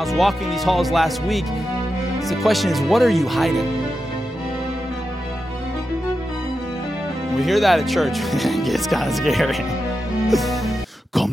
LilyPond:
<<
  \new Staff \with { instrumentName = "Violin section" } { \time 4/4 \key e \minor \tempo 4 = 111 fis''8 fis''4 fis''4 fis''4 fis''8 | e''4 e''4 e''2 | e''4 g''8 e''8 fis''8 g''8 a''8 b''8 | g''8 e''8 g''8 e''8 g''8 e''8 g''8 e''8 |
dis''8 fis''8 dis''8 fis''8 dis''8 fis''8 dis''8 fis''8 | }
  \new Staff \with { instrumentName = "Violin section" } { \time 4/4 \key e \minor b'8 b'4 b'4 b'4 b'8 | b'4 b'4 <a' c''>2 | <g' b'>4 <g' b'>4 <fis' b'>4. r8 | <e' b'>8 g'8 <e' b'>8 g'8 <e' b'>8 g'8 <e' b'>8 g'8 |
<dis' b'>8 <fis' dis''>8 <dis' b'>8 <fis' dis''>8 <dis' b'>8 <fis' dis''>8 <dis' b'>8 <fis' dis''>8 | }
  \new Staff \with { instrumentName = "Viola section" } { \time 4/4 \key e \minor \tuplet 3/2 { dis'4 dis'8~ dis'8 c'4 } b8 a8 b8 c'8 | d'4 e'4 e'8 c'8 d'8 c'8 | c'4 b4~ b16 c'16 dis'16 e'16 fis'16 e'16 dis'16 c'16 | b8 d'8 c'4 \tuplet 3/2 { c'4 b8~ b8 e'4 } |
\tuplet 3/2 { dis'4 dis'8~ dis'8 c'4 } b8 a8 b8 a8 | }
  \new Staff \with { instrumentName = "Cello section" } { \clef bass \time 4/4 \key e \minor fis4 dis8 dis4. fis4 | g4 e4 c2 | e2.~ e8 r8 | g2 a4 g4 |
fis4 fis2 dis4 | }
  \new Staff \with { instrumentName = "Double bass section" } { \clef bass \time 4/4 \key e \minor b,,4 b,,4 b,,4 b,,4 | g,,2 a,,2 | b,,2.~ b,,8 r8 | e,1 |
b,,1 | }
>>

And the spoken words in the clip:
was walking these halls last week. So the question is, what are you hiding? We hear that at church, it gets kind of scary. Come